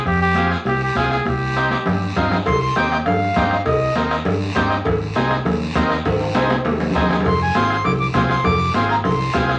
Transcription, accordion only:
X:1
M:4/4
L:1/8
Q:1/4=200
K:Cm
V:1 name="Accordion"
z8 | z8 | c' c' g g f4 | e2 z6 |
z8 | z8 | c' a c'2 d' d' c' c' | d'2 c' b c'2 z2 |]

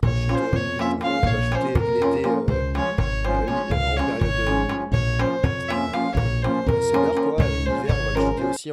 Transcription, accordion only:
X:1
M:5/8
L:1/8
Q:1/4=122
K:Bbm
V:1 name="Accordion"
z [F,B,DF] z [F,B,DF] [F,B,DF] | z [F,B,DF] z [F,B,DF] [F,B,DF] | z [F,A,DF] z [F,A,DF] [F,A,DF] | z [F,A,DF] z [F,A,DF] [F,A,DF] |
z [F,B,DF] z [F,B,DF] [F,B,DF] | z [F,B,DF] z [F,B,DF] [F,B,DF] | z [F,A,DF] z [F,A,DF] [F,A,DF] |]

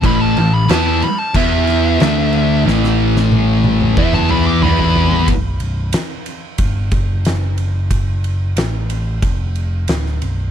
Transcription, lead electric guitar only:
X:1
M:4/4
L:1/16
Q:1/4=92
K:Glyd
V:1 name="Lead electric guitar"
b a a b a a b a e8 | z8 e a b d' b4 | z16 | z16 |]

